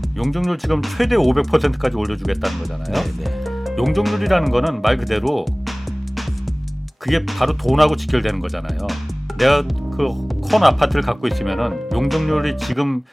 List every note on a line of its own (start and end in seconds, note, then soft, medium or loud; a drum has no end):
0.03 0.42 G1 loud
0.03 kick loud
0.03 closed hi-hat medium
0.24 closed hi-hat medium
0.44 closed hi-hat medium
0.64 0.96 G2 loud
0.64 kick medium
0.64 closed hi-hat medium
0.84 snare loud
0.84 clap loud
0.84 closed hi-hat medium
0.94 1.04 A1 loud
1.04 1.23 G1 loud
1.04 kick medium
1.04 closed hi-hat medium
1.24 1.63 D2 loud
1.24 kick loud
1.24 closed hi-hat medium
1.44 closed hi-hat medium
1.64 1.96 G1 loud
1.64 kick loud
1.64 closed hi-hat medium
1.85 closed hi-hat medium
1.95 2.11 D2 loud
2.05 closed hi-hat medium
2.10 2.24 G1 medium
2.25 2.64 D2 loud
2.25 kick medium
2.25 closed hi-hat soft
2.35 closed hi-hat medium
2.45 snare loud
2.45 clap loud
2.45 closed hi-hat medium
2.65 2.87 G1 loud
2.65 closed hi-hat medium
2.85 3.04 F1 loud
2.85 closed hi-hat medium
2.95 snare loud
2.95 clap medium
3.05 3.25 A#1 loud
3.05 kick medium
3.05 closed hi-hat medium
3.05 open hi-hat medium
3.16 closed hi-hat soft
3.26 3.84 C2 loud
3.26 3.43 C5 medium
3.26 kick loud
3.26 closed hi-hat medium
3.46 3.63 A#4 medium
3.46 closed hi-hat medium
3.66 3.83 C5 medium
3.66 closed hi-hat medium
3.86 4.25 G2 loud
3.86 4.24 C5 medium
3.86 kick medium
3.86 closed hi-hat medium
4.06 snare loud
4.06 clap loud
4.06 closed hi-hat medium
4.26 4.46 C2 loud
4.26 4.83 D#5 medium
4.26 kick medium
4.26 closed hi-hat medium
4.46 4.66 C2 loud
4.46 kick loud
4.46 closed hi-hat medium
4.67 closed hi-hat medium
4.87 5.25 C2 loud
4.87 kick loud
4.87 closed hi-hat medium
5.07 closed hi-hat medium
5.27 closed hi-hat medium
5.47 5.86 C2 loud
5.47 kick medium
5.47 closed hi-hat medium
5.67 snare loud
5.67 clap loud
5.67 closed hi-hat medium
5.87 6.26 C2 loud
5.87 closed hi-hat medium
6.08 closed hi-hat medium
6.18 snare loud
6.18 clap medium
6.28 6.47 C2 loud
6.28 kick medium
6.28 closed hi-hat soft
6.28 open hi-hat medium
6.38 closed hi-hat medium
6.48 6.86 G1 loud
6.48 kick loud
6.48 closed hi-hat medium
6.68 closed hi-hat medium
6.88 closed hi-hat medium
7.08 7.40 G2 loud
7.08 kick medium
7.08 closed hi-hat medium
7.28 snare loud
7.28 clap loud
7.28 closed hi-hat medium
7.38 7.48 A1 loud
7.48 7.68 G1 loud
7.48 kick medium
7.48 closed hi-hat medium
7.69 8.07 D2 loud
7.69 kick loud
7.69 closed hi-hat medium
7.89 closed hi-hat medium
8.09 8.40 G1 loud
8.09 kick loud
8.09 closed hi-hat medium
8.29 closed hi-hat medium
8.39 8.56 D2 loud
8.49 closed hi-hat medium
8.54 8.68 G1 loud
8.69 9.08 D2 loud
8.69 kick medium
8.69 closed hi-hat soft
8.79 closed hi-hat medium
8.89 snare loud
8.89 clap loud
8.89 closed hi-hat medium
9.09 9.31 G1 loud
9.09 closed hi-hat medium
9.30 9.49 F1 loud
9.30 cross-stick medium
9.30 closed hi-hat medium
9.40 snare loud
9.40 clap medium
9.50 9.69 A#1 loud
9.50 kick medium
9.50 closed hi-hat medium
9.50 open hi-hat medium
9.60 closed hi-hat soft
9.65 12.73 C3 medium
9.70 10.28 C2 loud
9.70 12.73 G3 medium
9.70 kick loud
9.75 12.73 D#4 medium
10.30 10.69 G2 loud
10.30 kick medium
10.50 snare loud
10.50 clap loud
10.71 10.90 C2 loud
10.71 kick medium
10.91 11.10 C2 loud
10.91 kick loud
11.31 11.70 C2 loud
11.31 11.48 C5 loud
11.31 kick loud
11.51 11.68 A#4 medium
11.71 11.89 C5 medium
11.91 12.30 C2 loud
11.91 12.29 C5 medium
11.91 kick medium
12.11 snare loud
12.11 clap loud
12.32 12.70 C2 loud
12.32 12.70 D5 medium
12.62 snare medium
12.62 clap medium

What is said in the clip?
용적률 지금 최대 500%까지 올려주겠다는 거잖아요. 네, 네. 용적률이라는 거는 말 그대로 그게 바로 돈하고 직결되는 거잖아요. 내가 그큰 아파트를 갖고 있으면은 용적률이 지금